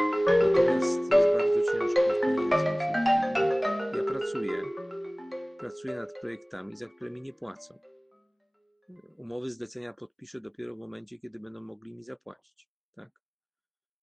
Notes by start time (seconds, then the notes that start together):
Already playing: C5
0.00 D#4
0.13 G#4
0.27 F3 A#4
0.41 G4
0.54 F4 C5
0.68 C4
0.82 F4
1.11 G#4 D5
1.39 G#4
1.68 A#4
1.81 F4
1.96 C5
2.10 G#4
2.23 C4
2.38 F4
2.51 D#3 D5 D#5
2.66 D#5
2.80 F5
2.94 A#3 D#5
3.06 D5 G5
3.23 C5
3.35 G4 A#4 F5
3.51 C5
3.62 G#3 D5 D#5
3.80 A#4
3.94 G4
4.07 G#4
4.21 A#4
4.35 G#4
4.49 D#4 G4
4.63 F4
4.77 F3
4.91 G4
5.05 F4
5.18 C4
5.32 F4 C5
5.59 G#4
5.88 G#4 D5
6.15 A#4 C5
6.31 F4
6.59 G#4
6.72 C4
6.87 F4
7.01 D#3 A#4
7.15 F4
7.28 D#4
7.43 A#3
7.56 D#4 D5
7.83 G4 C5
8.11 G#3
8.40 D5
8.54 G#4
8.82 C5
8.96 D#4
9.10 G#4